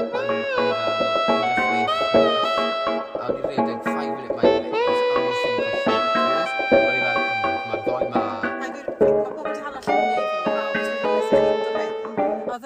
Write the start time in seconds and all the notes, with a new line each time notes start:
0.01 muted clean electric guitar stroke
0.14 C#5, muted clean electric guitar stroke
0.29 A#3 E4 G#4 C#5
0.43 muted clean electric guitar stroke
0.56 A#3 E4 G#4 B4 C#5
0.72 E5, muted clean electric guitar stroke
0.87 muted clean electric guitar stroke
1.00 muted clean electric guitar stroke
1.15 muted clean electric guitar stroke
1.28 A#3 E4 G#4 C#5
1.44 F#5, muted clean electric guitar stroke
1.57 A3 D#4 G4 C5
1.68 A#3 E4 G#4 C#5
1.86 E5, muted clean electric guitar stroke
2.01 muted clean electric guitar stroke
2.14 A#3 E4 G#4 C#5
2.26 D#5
2.30 muted clean electric guitar stroke
2.43 E5, muted clean electric guitar stroke
2.58 A#3 E4 G#4 C#5
2.72 muted clean electric guitar stroke
2.87 A#3 E4 G#4 C#5
3.00 muted clean electric guitar stroke
3.15 muted clean electric guitar stroke
3.29 muted clean electric guitar stroke
3.44 muted clean electric guitar stroke
3.58 A#3 E4 G#4 C#5
3.73 muted clean electric guitar stroke
3.86 A#3 E4 G#4 C#5
4.15 muted clean electric guitar stroke
4.30 muted clean electric guitar stroke
4.43 B3 E4 G4 A4 C#5
4.59 muted clean electric guitar stroke
4.72 B4, muted clean electric guitar stroke
4.87 B3 E4 G4 C#5
5.01 muted clean electric guitar stroke
5.16 B3 E4 G4 C#5
5.29 B4, muted clean electric guitar stroke
5.44 muted clean electric guitar stroke
5.58 C#5, muted clean electric guitar stroke
5.73 muted clean electric guitar stroke
5.87 B3 E4 G4 A4 C#5 E5
6.02 muted clean electric guitar stroke
6.15 A#3 D#4 F#4 C5
6.26 B3 E4 G4 C#5
6.43 G5, muted clean electric guitar stroke
6.59 muted clean electric guitar stroke
6.72 B3 E4 G4 C#5
6.87 muted clean electric guitar stroke
7.01 muted clean electric guitar stroke
7.16 B3 E4 G4 C#5
7.30 muted clean electric guitar stroke
7.44 B3 E4 G4 C#5
7.58 muted clean electric guitar stroke
7.73 muted clean electric guitar stroke
7.86 muted clean electric guitar stroke
8.01 muted clean electric guitar stroke
8.15 B3 E4 G4 C#5
8.31 muted clean electric guitar stroke
8.43 B3 E4 G4 C#5
8.73 muted clean electric guitar stroke
8.88 muted clean electric guitar stroke
9.01 A3 D#4 G#4 C#5
9.30 muted clean electric guitar stroke
9.45 A3 D#4 G#4 D#5
9.59 muted clean electric guitar stroke
9.74 muted clean electric guitar stroke
9.87 A3 D#4 G#4 D#5 F#5
10.03 muted clean electric guitar stroke
10.17 D#5, muted clean electric guitar stroke
10.40 D#5
10.46 A3 D#4 G#4 C#5 D#5
10.61 muted clean electric guitar stroke
10.75 A3 D#4 G#4 C#5
10.90 muted clean electric guitar stroke
11.03 A3 D#4 G#4 B4 D#5
11.19 A4, muted clean electric guitar stroke
11.32 A3 D#4 G#4 C#5
11.60 muted clean electric guitar stroke
11.75 A3 D#4 G#4 D#5
11.89 muted clean electric guitar stroke
12.05 muted clean electric guitar stroke
12.18 A3 D#4 G#4 D#5
12.34 muted clean electric guitar stroke
12.47 muted clean electric guitar stroke